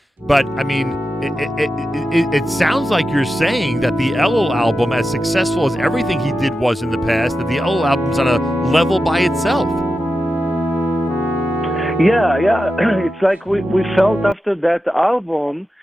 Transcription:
0.19 3.53 A1 soft
0.19 0.78 F#3 soft
0.19 1.36 C#4 soft
0.19 1.37 F#4 soft
0.19 1.30 A4 soft
0.76 1.35 E3 soft
1.34 2.46 C#3 soft
1.34 2.47 E4 soft
1.34 5.75 E4 soft
1.34 1.94 F#4 soft
1.93 2.48 G#4 soft
2.45 3.58 F#3 soft
2.45 3.57 C#4 soft
2.45 3.57 A4 soft
3.57 6.49 A1 soft
3.57 4.13 E3 soft
3.57 4.71 D4 soft
3.57 5.77 B4 soft
4.13 4.70 C#3 soft
4.68 5.23 D3 soft
4.68 7.58 E4 soft
5.22 5.77 E3 soft
5.76 6.53 F#3 soft
5.76 6.52 D4 soft
5.76 6.29 F#4 soft
6.27 6.61 G#4 soft
6.77 9.94 E2 soft
6.77 7.86 E3 soft
6.77 8.93 C#4 soft
6.77 7.32 A4 soft
7.30 8.92 B4 soft
7.84 8.90 C#3 soft
7.84 8.39 E4 soft
8.38 8.93 B3 soft
8.90 9.43 C#3 soft
8.90 9.97 C#4 soft
8.90 9.98 E4 soft
8.90 9.99 A4 soft
9.44 10.00 F#3 soft
9.98 13.07 E2 soft
9.98 11.09 E3 soft
9.98 10.54 C#4 soft
9.98 11.06 E4 soft
9.98 12.22 G#4 soft
10.53 12.22 B3 soft
11.07 11.66 C#3 soft
11.07 12.21 F#4 soft
11.64 12.24 D3 soft
12.23 13.11 E3 soft
12.23 13.10 B3 soft
12.23 13.10 E4 soft
12.23 13.10 G#4 soft
13.46 14.32 A1 soft
13.46 14.12 F#3 soft
13.46 14.32 C#4 soft
14.10 14.32 E3 soft
14.10 14.32 E4 soft
14.10 14.32 C#5 soft

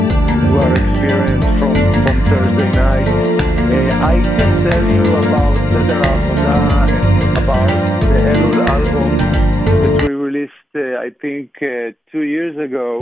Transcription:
0.00 0.43 F3 medium
0.00 0.43 A#3 medium
0.00 0.44 D4 loud
0.00 1.38 G4 medium
0.00 10.07 D5 medium
0.00 1.38 A5 medium
0.10 0.76 D2 medium
0.10 0.27 D4 loud
0.10 kick loud
0.10 open hi-hat medium
0.10 shaker medium
0.28 0.42 A#3 loud
0.28 open hi-hat soft
0.28 shaker soft
0.43 0.57 F3 medium
0.43 0.57 A#3 medium
0.43 0.58 D4 medium
0.43 mid tom medium
0.60 1.38 F3 medium
0.60 0.93 A#3 medium
0.60 1.40 D4 medium
0.60 open hi-hat soft
0.60 shaker medium
0.76 1.21 G2 medium
0.76 finger snap loud
0.76 kick loud
0.76 open hi-hat medium
0.76 shaker medium
0.94 1.08 G3 medium
0.94 shaker soft
1.09 1.41 G3 loud
1.27 1.39 G1 loud
1.27 open hi-hat soft
1.27 shaker medium
1.41 3.03 F3 medium
1.41 1.73 A3 medium
1.41 3.04 D4 medium
1.41 10.07 F4 medium
1.41 10.07 C5 medium
1.41 10.07 A#5 medium
1.41 kick loud
1.41 open hi-hat soft
1.41 shaker medium
1.61 shaker soft
1.75 2.20 G1 loud
1.75 1.92 D4 loud
1.75 mid tom medium
1.93 2.07 A#3 loud
1.93 open hi-hat soft
1.93 shaker medium
2.07 finger snap loud
2.07 kick loud
2.07 open hi-hat medium
2.07 shaker medium
2.26 2.69 G2 medium
2.26 2.57 A#3 medium
2.26 mid tom medium
2.26 open hi-hat soft
2.26 shaker soft
2.59 2.72 G3 medium
2.59 open hi-hat soft
2.59 shaker medium
2.73 3.18 G1 medium
2.73 3.05 G3 loud
2.73 kick loud
2.73 open hi-hat medium
2.73 shaker medium
2.92 open hi-hat soft
2.92 shaker soft
3.06 3.26 F3 medium
3.06 3.38 A3 medium
3.06 3.27 A#3 medium
3.06 3.27 F4 medium
3.25 open hi-hat soft
3.25 shaker medium
3.39 3.91 D2 loud
3.39 3.56 D4 loud
3.39 finger snap loud
3.39 kick loud
3.39 open hi-hat medium
3.39 shaker medium
3.58 3.72 A#3 medium
3.58 shaker soft
3.71 3.85 F3 medium
3.71 3.85 A#3 medium
3.71 3.86 D4 loud
3.90 4.33 G1 medium
3.90 4.22 A#3 medium
3.90 open hi-hat soft
3.90 shaker medium
4.03 5.66 F3 medium
4.03 kick loud
4.03 open hi-hat medium
4.03 shaker medium
4.07 5.68 D4 medium
4.24 4.38 G3 medium
4.24 shaker soft
4.38 4.83 G1 loud
4.38 4.70 G3 loud
4.38 mid tom medium
4.57 open hi-hat soft
4.57 shaker medium
4.71 5.03 A3 medium
4.71 finger snap medium
4.71 kick loud
4.71 open hi-hat medium
4.71 shaker medium
4.90 5.32 G2 medium
4.90 mid tom medium
4.90 open hi-hat soft
4.90 shaker soft
5.04 5.21 D4 loud
5.23 5.37 A#3 loud
5.23 open hi-hat soft
5.23 shaker medium
5.38 5.82 G1 medium
5.38 kick loud
5.38 open hi-hat medium
5.38 shaker medium
5.56 5.87 A#3 medium
5.56 open hi-hat soft
5.56 shaker soft
5.70 5.90 F3 medium
5.70 5.90 A#3 medium
5.70 5.91 F4 loud
5.70 mid tom medium
5.89 6.02 G3 medium
5.89 open hi-hat soft
5.89 shaker medium
6.04 6.56 D2 loud
6.04 6.35 G3 loud
6.04 finger snap loud
6.04 kick loud
6.04 open hi-hat medium
6.04 shaker medium
6.23 shaker soft
6.36 6.49 F3 medium
6.36 6.68 A3 medium
6.36 6.49 A#3 medium
6.36 6.49 D4 medium
6.55 6.97 G1 medium
6.55 open hi-hat soft
6.55 shaker medium
6.67 8.30 F3 medium
6.67 6.86 D4 loud
6.67 kick loud
6.67 open hi-hat medium
6.67 shaker soft
6.72 8.32 D4 medium
6.88 7.02 A#3 loud
6.88 shaker soft
7.03 7.47 G1 medium
7.03 mid tom medium
7.21 7.52 A#3 medium
7.21 open hi-hat soft
7.21 shaker medium
7.36 finger snap loud
7.36 kick loud
7.36 open hi-hat medium
7.36 shaker soft
7.54 7.96 G2 medium
7.54 7.67 G3 medium
7.54 mid tom medium
7.54 open hi-hat soft
7.54 shaker soft
7.68 8.00 G3 loud
7.87 open hi-hat soft
7.87 shaker medium
8.01 8.46 G1 medium
8.01 8.33 A3 medium
8.01 kick loud
8.01 open hi-hat medium
8.01 shaker medium
8.20 open hi-hat soft
8.20 shaker soft
8.33 8.53 F3 medium
8.33 8.54 A#3 medium
8.33 8.51 D4 loud
8.33 8.54 F4 loud
8.53 8.66 A#3 loud
8.53 open hi-hat soft
8.53 shaker medium
8.67 9.20 D2 loud
8.67 finger snap loud
8.67 kick loud
8.67 open hi-hat medium
8.67 shaker medium
8.86 9.17 A#3 medium
8.86 shaker soft
8.99 9.12 F3 medium
8.99 9.13 A#3 medium
8.99 9.13 D4 loud
9.19 9.61 G1 medium
9.19 9.32 G3 medium
9.19 open hi-hat soft
9.19 shaker medium
9.31 10.07 F3 medium
9.31 9.65 G3 loud
9.31 10.07 D4 medium
9.31 kick loud
9.31 open hi-hat medium
9.31 shaker medium
9.52 open hi-hat soft
9.52 shaker soft
9.66 10.07 G1 loud
9.66 9.98 A3 medium
9.66 mid tom medium
9.85 open hi-hat soft
9.85 shaker medium
9.99 10.07 D4 loud
9.99 finger snap loud
9.99 kick loud
9.99 open hi-hat medium
9.99 shaker medium

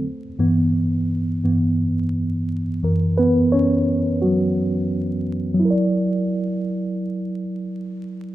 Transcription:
0.39 1.40 G2 medium
0.39 1.40 E3 medium
0.39 1.40 B3 medium
1.44 1.75 G2 soft
1.44 1.76 E3 soft
1.44 1.76 B3 soft
2.83 5.58 F#2 medium
2.83 5.58 E3 soft
2.83 5.59 A#4 medium
3.18 3.51 B3 medium
3.18 3.54 B4 medium
3.52 4.19 C#4 medium
3.52 4.24 C#5 medium
4.22 5.24 F#3 medium
4.22 5.23 F#4 medium
5.54 8.35 F#3 medium
5.60 8.35 E4 medium
5.65 8.35 A#4 medium
5.70 8.35 D5 medium

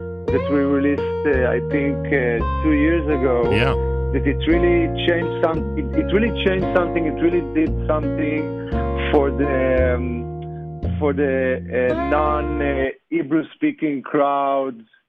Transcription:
0.00 0.25 F2 medium
0.00 2.40 F4 soft
0.00 0.27 A#4 loud
0.28 1.31 F2 medium
0.28 0.92 A#2 medium
0.28 0.97 C#5 loud
0.98 2.39 A#4 medium
1.33 2.36 D#2 medium
1.33 1.98 A#3 medium
1.71 4.52 C#4 soft
2.39 3.41 C#2 medium
2.39 3.03 A#2 medium
2.39 3.44 C5 medium
3.11 4.53 F4 soft
3.43 4.46 C2 medium
3.43 4.08 A#3 medium
3.43 5.21 A#4 medium
4.50 5.52 A#1 medium
4.50 5.14 A#2 medium
4.50 5.93 C#4 soft
4.50 6.62 F4 soft
5.22 6.26 A#4 soft
5.54 6.57 C#2 medium
5.54 6.19 A#3 medium
5.93 6.61 C#4 soft
6.27 6.62 A#4 soft
6.59 7.63 G#1 medium
6.59 7.25 A#2 medium
6.59 8.01 C#4 soft
6.59 8.69 F4 soft
6.59 7.31 A#4 soft
7.32 8.37 A#4 soft
7.67 8.69 A#1 medium
7.67 8.30 A#3 medium
8.03 8.68 C#4 soft
8.37 8.74 A#4 soft
8.72 9.75 C#2 medium
8.72 9.36 A#2 medium
8.72 12.25 A#3 soft
8.72 12.85 C#4 soft
8.72 9.42 F4 soft
9.43 11.89 F4 soft
9.77 10.80 D#2 medium
9.77 10.41 F3 medium
10.83 11.86 F2 medium
10.83 11.48 A#2 medium
11.89 12.85 C#2 medium
11.89 12.53 F3 medium
11.89 12.85 F4 medium
12.26 12.85 A#3 soft

